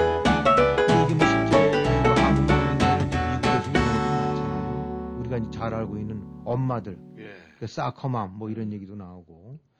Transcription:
0.00 0.24 E2 medium
0.00 0.14 E3 soft
0.00 0.14 B3 soft
0.00 0.14 D4 medium
0.00 0.14 G#4 medium
0.00 0.24 G#4 medium
0.00 0.25 B4 medium
0.25 0.56 D2 medium
0.25 0.36 E3 medium
0.25 0.36 B3 medium
0.25 0.37 D4 medium
0.25 0.37 G#4 medium
0.25 0.44 D5 medium
0.25 0.46 F#5 loud
0.25 snare medium
0.25 hi-hat pedal medium
0.25 ride medium
0.45 0.56 C#5 medium
0.45 0.58 E5 medium
0.45 ride soft
0.57 0.76 C#2 medium
0.57 0.78 E3 medium
0.57 0.78 B3 medium
0.57 0.78 D4 medium
0.57 0.78 G#4 medium
0.57 0.76 B4 medium
0.57 0.77 D5 medium
0.57 ride medium
0.77 1.07 G#4 medium
0.77 1.07 B4 medium
0.77 muted upright bass stroke soft
0.88 1.20 B1 medium
0.88 1.00 E3 medium
0.88 1.00 B3 medium
0.88 1.00 D4 medium
0.88 1.00 G#4 medium
0.88 snare medium
0.88 hi-hat pedal medium
0.88 ride medium
1.09 ride soft
1.19 1.52 A1 medium
1.19 1.41 E3 soft
1.19 1.41 G3 medium
1.19 1.41 C#4 medium
1.19 1.41 E4 medium
1.19 1.51 E4 medium
1.19 1.51 G4 medium
1.19 1.41 A4 medium
1.19 ride medium
1.51 1.83 G1 medium
1.51 1.63 E3 medium
1.51 1.63 G3 medium
1.51 1.63 C#4 medium
1.51 1.63 E4 medium
1.51 1.64 A4 medium
1.51 1.71 A4 medium
1.51 1.74 C#5 medium
1.51 snare medium
1.51 hi-hat pedal medium
1.51 ride medium
1.73 2.02 G4 medium
1.73 2.04 B4 medium
1.73 ride soft
1.84 2.15 B1 medium
1.84 2.05 E3 medium
1.84 2.05 G3 medium
1.84 2.05 C#4 medium
1.84 2.05 E4 medium
1.84 2.05 A4 medium
1.84 ride medium
2.04 2.15 F#4 medium
2.04 2.17 A4 medium
2.16 2.48 C#2 medium
2.16 2.28 E3 medium
2.16 2.28 G3 medium
2.16 2.28 C#4 medium
2.16 2.46 E4 medium
2.16 2.28 E4 medium
2.16 2.49 G4 medium
2.16 2.28 A4 medium
2.16 snare medium
2.16 hi-hat pedal medium
2.16 ride medium
2.36 ride soft
2.48 2.79 D2 medium
2.48 2.69 D3 soft
2.48 2.69 F#3 medium
2.48 2.69 B3 medium
2.48 3.60 D4 medium
2.48 2.69 F#4 medium
2.48 3.61 F#4 medium
2.48 2.69 A4 medium
2.48 ride medium
2.80 3.11 F#2 medium
2.80 2.91 D3 medium
2.80 2.91 F#3 medium
2.80 2.91 B3 medium
2.80 2.92 F#4 medium
2.80 2.92 A4 medium
2.80 snare medium
2.80 hi-hat pedal medium
2.80 ride medium
3.00 kick medium
3.00 ride soft
3.12 3.43 E2 medium
3.12 3.32 D3 medium
3.12 3.33 F#3 medium
3.12 3.33 B3 medium
3.12 3.33 F#4 medium
3.12 3.33 A4 medium
3.12 ride soft
3.43 3.75 F#2 loud
3.43 3.55 D3 medium
3.43 3.55 F#3 medium
3.43 3.55 B3 medium
3.43 3.55 F#4 medium
3.43 3.55 A4 medium
3.43 snare medium
3.43 hi-hat pedal medium
3.43 ride medium
3.64 ride soft
3.74 6.93 D2 loud
3.74 7.24 D3 medium
3.74 7.25 F#3 medium
3.74 7.26 B3 medium
3.74 6.92 F#4 medium
3.74 7.27 F#4 medium
3.74 7.27 A4 medium
3.74 kick medium
3.74 crash medium
3.95 crash soft

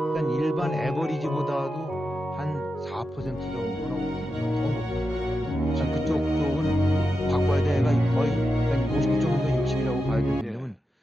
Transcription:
0.00 0.58 D#3 medium
0.00 0.62 D#3 soft
0.00 0.62 B3 soft
0.00 0.59 F#4 soft
0.00 1.02 F#4 soft
0.00 0.38 B4 soft
0.00 0.63 B4 soft
0.00 0.17 F#5 soft
0.00 0.17 B5 medium
0.18 1.25 F#5 soft
0.39 0.62 B4 soft
0.60 1.25 D3 soft
0.60 1.26 D3 soft
0.60 1.25 F#4 soft
0.60 1.26 C5 soft
0.60 1.04 G#5 medium
0.82 1.26 D4 soft
1.03 1.26 F#4 soft
1.03 1.26 C5 soft
1.03 1.23 F#5 soft
1.23 1.71 C#3 soft
1.23 1.90 C#3 soft
1.23 1.71 F4 soft
1.23 1.91 D#5 soft
1.23 1.68 B5 medium
1.46 1.90 D#4 soft
1.66 1.90 F4 soft
1.66 1.91 G#4 soft
1.66 1.87 G#5 soft
1.87 3.16 F#2 soft
1.87 2.94 F#3 soft
1.87 2.48 F#4 soft
1.87 2.97 A#4 soft
1.87 2.51 F#5 soft
2.11 3.35 C#4 soft
2.32 3.55 A#4 soft
2.53 2.76 A#4 soft
2.53 2.95 C#5 soft
2.75 2.97 G#4 soft
2.75 3.93 F#5 soft
2.95 3.16 F#4 soft
2.95 3.74 C#5 soft
3.17 3.68 F#1 soft
3.17 4.34 F#2 soft
3.17 3.68 F#2 soft
3.17 3.53 C#4 soft
3.35 4.51 C#4 soft
3.35 3.92 A#4 soft
3.35 3.93 A#4 soft
3.35 3.93 F#5 soft
3.56 3.75 A#3 medium
3.56 4.70 A#4 soft
3.74 4.26 F#1 soft
3.74 4.26 F#2 soft
3.74 4.13 D#4 medium
3.74 4.12 C#5 soft
3.93 4.31 A#4 soft
3.93 5.08 F#5 soft
3.93 4.32 F#5 soft
4.13 4.32 C#4 soft
4.13 4.89 C#5 soft
4.31 4.83 A#1 soft
4.31 4.83 A#2 soft
4.31 5.48 A#2 soft
4.31 4.69 D#4 medium
4.31 4.51 A#4 soft
4.31 4.49 C#5 soft
4.31 4.51 F#5 soft
4.50 6.62 C#4 soft
4.50 5.08 A#4 soft
4.50 5.07 C#5 soft
4.50 5.08 F#5 soft
4.70 4.79 F4 medium
4.70 5.84 A#4 soft
4.88 5.40 A#1 soft
4.88 5.40 A#2 medium
4.88 5.45 F#4 medium
4.88 5.27 C#5 soft
5.08 5.46 A#4 soft
5.08 5.46 C#5 soft
5.08 5.46 F#5 soft
5.08 6.22 F#5 soft
5.28 6.62 C#5 soft
5.46 5.97 D#2 medium
5.46 6.62 D#3 soft
5.46 5.84 C#4 medium
5.65 6.79 D#4 soft
5.65 6.21 A#4 soft
5.65 6.21 D#5 soft
5.65 6.22 F#5 soft
5.84 6.03 A#3 medium
5.84 6.98 A#4 soft
6.03 6.54 D#2 soft
6.03 6.54 D#2 medium
6.03 6.42 D#4 medium
6.03 6.41 D#5 soft
6.22 6.60 A#4 soft
6.22 6.59 D#5 soft
6.22 7.36 F#5 soft
6.22 6.60 F#5 soft
6.41 6.60 C#4 medium
6.41 7.17 D#5 soft
6.60 7.11 F#1 medium
6.60 7.11 F#2 medium
6.60 7.77 F#2 medium
6.60 6.97 D#4 medium
6.60 6.78 A#4 soft
6.60 6.78 D#5 soft
6.60 6.78 F#5 soft
6.79 7.77 D#4 soft
6.79 7.35 A#4 soft
6.79 7.34 D#5 soft
6.79 7.36 F#5 soft
6.98 7.06 F4 medium
6.98 8.12 A#4 soft
7.17 7.68 F#1 medium
7.17 7.68 F#2 medium
7.17 7.74 F#4 medium
7.17 7.55 D#5 soft
7.35 7.74 A#4 soft
7.35 7.73 D#5 medium
7.35 8.50 F#5 soft
7.35 7.75 F#5 soft
7.56 7.77 D#5 soft
7.74 8.25 A#1 medium
7.74 8.25 A#2 medium
7.74 8.91 A#2 medium
7.74 8.12 C#4 medium
7.94 8.91 C#4 soft
7.94 8.50 A#4 soft
7.94 8.49 C#5 soft
7.94 8.50 F#5 soft
8.13 8.32 A#3 medium
8.13 8.90 A#4 soft
8.31 8.82 A#1 medium
8.31 8.82 A#2 medium
8.31 8.69 D#4 medium
8.31 8.69 C#5 soft
8.50 8.88 A#4 soft
8.50 8.88 C#5 soft
8.50 10.06 F#5 soft
8.50 8.89 F#5 soft
8.70 8.89 C#4 medium
8.70 8.90 C#5 soft
8.88 9.39 C2 medium
8.88 9.39 C3 medium
8.88 10.06 C3 medium
8.88 9.26 D#4 medium
8.88 9.06 G#4 soft
8.88 9.07 D#5 soft
8.88 9.07 G#5 soft
9.07 10.06 D#4 soft
9.07 9.64 G#4 soft
9.07 9.64 D#5 soft
9.07 9.64 G#5 soft
9.26 9.35 F4 medium
9.26 9.83 D#5 soft
9.46 9.97 C2 medium
9.46 9.97 C3 medium
9.46 10.03 F#4 medium
9.46 10.41 G#4 soft
9.65 10.03 G#4 soft
9.65 10.03 D#5 soft
9.65 10.41 G#5 soft
9.65 10.04 G#5 soft
9.85 10.06 D#5 soft
10.03 10.41 C#2 soft
10.03 10.41 C#3 soft
10.03 10.41 F4 medium
10.23 10.41 F4 soft
10.23 10.41 G#4 soft
10.23 10.41 C#5 soft
10.23 10.41 G#5 soft

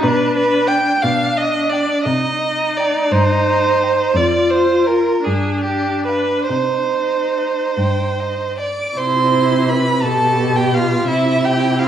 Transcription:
0.03 0.85 B2 medium
0.03 1.02 D4 medium
0.03 0.36 B4 medium
0.37 0.69 B4 medium
0.68 1.03 G5 medium
0.68 0.96 G5 soft
1.01 1.88 B2 medium
1.01 2.08 D4 medium
1.01 1.39 F5 medium
1.37 1.71 D#5 medium
1.70 2.03 D5 medium
1.70 1.98 G5 soft
2.04 2.93 C3 medium
2.04 4.18 D#4 medium
2.04 2.78 D#5 medium
2.77 3.14 D5 medium
2.77 3.05 G5 soft
3.12 3.96 G2 medium
3.12 4.17 C5 medium
3.83 4.08 G5 soft
4.14 5.04 F2 medium
4.14 5.25 F4 medium
4.14 4.52 D5 medium
4.50 4.88 C5 medium
4.87 5.26 A#4 medium
4.87 5.17 G#5 soft
5.25 6.27 G2 soft
5.25 6.52 D4 soft
5.25 5.63 G#4 soft
5.64 6.06 G4 soft
6.06 6.49 B4 soft
6.06 6.40 F5 soft
6.50 7.55 C3 soft
6.50 8.39 D#4 soft
6.50 8.55 C5 soft
7.38 7.69 D#5 soft
7.77 8.77 G2 soft
7.77 8.22 G5 soft
8.20 8.60 D#5 soft
8.59 8.99 D5 soft
8.59 8.99 D6 soft
8.97 10.05 C3 medium
8.97 10.00 E4 soft
8.97 9.71 C5 soft
8.97 9.70 C6 medium
9.69 10.06 B4 medium
9.69 10.04 B5 medium
10.02 11.09 B2 medium
10.02 11.06 G4 soft
10.02 10.60 A4 medium
10.02 10.57 A5 medium
10.56 10.79 G4 medium
10.56 10.76 G5 medium
10.74 11.08 F4 medium
10.74 11.07 F5 medium
11.07 11.87 C3 medium
11.07 11.46 E4 medium
11.07 11.87 E4 medium
11.07 11.47 E5 medium
11.45 11.85 G4 medium
11.45 11.81 G5 medium
11.79 11.87 F5 medium
11.83 11.87 F4 medium

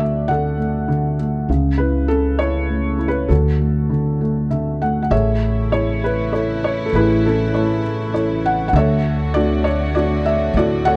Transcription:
0.00 1.46 D2 medium
0.00 0.27 D3 medium
0.00 0.56 A3 soft
0.00 0.25 F#4 soft
0.00 1.51 D5 medium
0.00 0.29 E5 medium
0.28 0.87 D3 soft
0.28 1.16 A4 medium
0.28 1.15 F#5 medium
0.57 1.18 A3 soft
0.88 1.47 D3 soft
1.19 1.48 A3 soft
1.49 3.27 C#2 medium
1.49 3.27 C#3 medium
1.78 2.39 E4 soft
1.78 2.06 B4 medium
2.08 3.27 C#4 soft
2.08 2.40 A4 medium
2.39 2.96 E4 soft
2.39 3.06 C#5 medium
2.69 3.28 A3 soft
2.98 3.28 E4 soft
3.08 3.28 B4 medium
3.28 5.08 D2 medium
3.28 3.88 D3 medium
3.28 4.47 F#4 soft
3.28 4.46 A4 medium
3.59 4.19 A3 soft
3.90 4.49 D3 soft
4.21 4.80 A3 soft
4.51 5.10 D3 soft
4.51 4.79 E5 medium
4.82 5.10 A3 soft
4.82 5.01 F#5 medium
5.02 5.11 F#5 soft
5.11 6.89 A1 medium
5.11 8.70 C#3 medium
5.11 10.96 A3 medium
5.11 6.89 A3 medium
5.11 8.70 E4 medium
5.11 5.71 G#4 medium
5.11 5.71 C#5 medium
5.11 5.68 E5 medium
5.72 6.31 E4 soft
5.72 6.31 G#4 soft
5.72 6.00 C#5 medium
6.04 6.34 B4 medium
6.32 6.91 E4 soft
6.32 6.84 A4 soft
6.32 6.63 C#5 medium
6.64 6.85 C#5 medium
6.86 6.93 A4 medium
6.93 8.70 A1 medium
6.93 8.71 E3 medium
6.93 7.25 E4 medium
6.93 7.81 G#4 medium
6.93 7.25 B4 medium
7.26 8.42 C#4 medium
7.26 7.52 E4 medium
7.26 8.12 A4 medium
7.53 8.12 A3 soft
7.53 8.12 E4 soft
7.53 8.12 C#5 soft
8.14 8.72 E4 soft
8.14 8.72 A4 soft
8.14 8.72 C#5 medium
8.46 8.66 F#5 medium
8.68 8.74 F#5 medium
8.73 10.50 D2 medium
8.73 10.50 D3 medium
8.73 10.96 D3 medium
8.73 10.96 F#4 medium
8.73 9.62 A4 medium
8.73 9.37 E5 medium
8.77 9.62 C#5 medium
9.34 9.93 A3 medium
9.34 9.93 D4 soft
9.34 9.93 F#4 soft
9.34 9.65 D5 medium
9.64 9.92 C#5 medium
9.95 10.53 A3 soft
9.95 10.54 D4 soft
9.95 10.54 F#4 medium
9.95 10.26 D5 medium
10.26 10.56 E5 medium
10.54 10.96 D2 medium
10.54 10.96 A2 medium
10.54 10.85 A4 medium
10.54 10.84 D5 medium
10.59 10.96 F#4 medium
10.85 10.96 A4 medium
10.85 10.96 C#5 medium
10.85 10.96 F#5 loud

